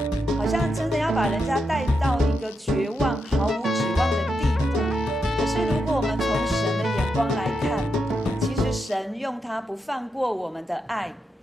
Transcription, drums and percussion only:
0.12 cowbell, high conga, short guiro, maracas
0.28 cowbell, high conga, low conga, low agogo, long guiro, maracas
0.45 high conga, maracas
0.60 cowbell, high conga, low agogo, short guiro, maracas
0.76 high conga, short guiro, maracas
0.92 cowbell, high conga, low agogo, long guiro, maracas
1.08 high conga, maracas
1.24 cowbell, high conga, low agogo, short guiro, maracas
1.40 cowbell, high conga, short guiro, maracas
1.55 cowbell, high conga, low agogo, long guiro, maracas
1.72 high conga, maracas
1.88 cowbell, high conga, low timbale, low agogo, short guiro, maracas
2.03 high conga, short guiro, maracas
2.19 cowbell, high conga, high timbale, long guiro, maracas
2.68 cowbell, high conga, high timbale, long guiro, maracas
3.00 cowbell, high conga, high timbale, long guiro, maracas
3.32 cowbell, high conga, high timbale, long guiro, maracas
3.47 cowbell, high conga, low agogo, long guiro, maracas
3.64 high conga, maracas
3.80 cowbell, high conga, low agogo, short guiro, maracas
3.95 cowbell, high conga, short guiro, maracas
4.11 cowbell, high conga, low agogo, long guiro, maracas
4.28 high conga, maracas
4.43 cowbell, high conga, low agogo, short guiro, maracas
4.59 high conga, short guiro, maracas
4.75 cowbell, high conga, low agogo, long guiro, maracas
4.91 high conga, low agogo, maracas
5.07 cowbell, high conga, short guiro, maracas
5.23 cowbell, high conga, short guiro, maracas
5.38 cowbell, high conga, low conga, low agogo, long guiro, maracas
5.55 high conga, maracas
5.70 cowbell, high conga, low timbale, low agogo, short guiro, maracas
5.87 high conga, short guiro, maracas
6.02 cowbell, high conga, low agogo, long guiro, maracas
6.18 high conga, maracas
6.34 cowbell, high conga, low agogo, short guiro, maracas
6.50 cowbell, high conga, short guiro, maracas
6.66 cowbell, high conga, low agogo, long guiro, maracas
6.82 high conga, maracas
6.98 cowbell, high conga, low timbale, low agogo, short guiro, maracas
7.14 high conga, short guiro, maracas
7.30 cowbell, high conga, low agogo, long guiro, maracas
7.46 high conga, low agogo, maracas
7.62 cowbell, high conga, short guiro, maracas
7.78 cowbell, short guiro, maracas
7.94 cowbell, high bongo, low conga, low agogo, long guiro, maracas
8.10 low conga, maracas
8.26 cowbell, low conga, low timbale, low agogo, short guiro, maracas
8.42 low bongo, low conga, short guiro, maracas
8.58 low bongo, low conga, low timbale, long guiro, maracas

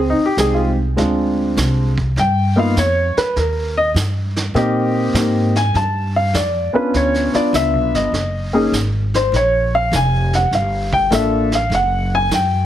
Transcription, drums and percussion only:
0.37 snare, hi-hat pedal
0.98 brush sweep, snare
1.57 snare, hi-hat pedal
1.98 kick
2.17 brush sweep, snare
2.76 snare, hi-hat pedal
3.17 snare
3.36 brush sweep, snare
3.96 snare, hi-hat pedal
4.36 snare
4.56 brush sweep, snare
5.15 snare, hi-hat pedal
5.56 snare
5.75 brush sweep, snare
6.34 snare, hi-hat pedal
6.94 brush sweep, snare
7.14 snare
7.34 snare
7.54 snare, hi-hat pedal
7.95 snare
8.14 brush sweep, snare
8.73 snare, hi-hat pedal
9.14 snare
9.33 brush sweep, snare
9.92 snare, hi-hat pedal
10.33 snare
10.52 brush sweep, snare
10.93 kick
11.11 snare, hi-hat pedal
11.52 snare
11.71 brush sweep, snare
12.31 snare, hi-hat pedal

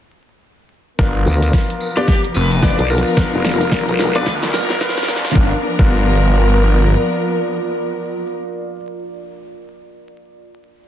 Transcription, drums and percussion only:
0.99 kick, snare, tambourine
1.27 tambourine
1.42 closed hi-hat, tambourine
1.53 kick, snare, tambourine
1.70 closed hi-hat
1.81 tambourine
1.97 closed hi-hat
2.07 kick, snare, tambourine
2.24 closed hi-hat
2.34 tambourine
2.51 closed hi-hat, tambourine
2.63 kick, snare, tambourine
2.79 closed hi-hat
2.90 tambourine
2.98 closed hi-hat
3.07 tambourine
3.17 kick, snare, tambourine
3.45 snare, tambourine
3.61 closed hi-hat, tambourine
3.72 kick, snare, tambourine
3.88 closed hi-hat
3.99 snare, tambourine
4.15 closed hi-hat, tambourine
4.26 kick, snare, tambourine
4.43 snare, closed hi-hat
4.53 snare, tambourine
4.70 snare, closed hi-hat, tambourine
4.80 kick, snare, tambourine
4.89 snare
4.97 snare, closed hi-hat
5.03 snare
5.08 snare, tambourine
5.16 snare
5.25 snare, closed hi-hat, tambourine
5.30 snare
5.35 kick
5.79 kick

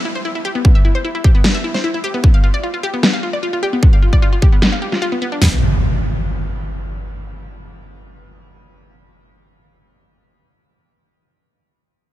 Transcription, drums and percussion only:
0.65 kick
1.24 kick
1.44 snare
1.74 snare
2.24 kick
3.03 snare
3.83 kick
4.13 kick
4.42 kick
4.62 snare
4.92 snare
5.42 snare, floor tom

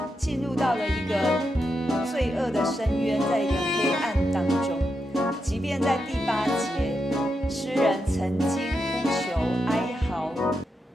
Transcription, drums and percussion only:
0.06 snare
0.23 kick
0.57 snare
0.89 kick
1.23 snare
1.39 snare
1.55 kick
1.89 snare
2.21 kick
2.54 snare
2.71 snare
2.86 kick
3.20 snare
3.51 kick
3.84 snare
4.00 snare
4.15 kick
4.49 snare
4.81 kick
5.15 snare
5.31 snare
5.48 kick
5.81 snare
6.14 kick
6.47 snare
6.63 snare
6.79 kick
7.11 snare
7.43 kick
7.75 snare
7.91 snare
8.07 kick
8.40 snare
8.72 kick
9.04 snare
9.21 snare
9.36 kick
9.53 snare
9.69 snare
10.02 kick
10.35 snare
10.52 snare

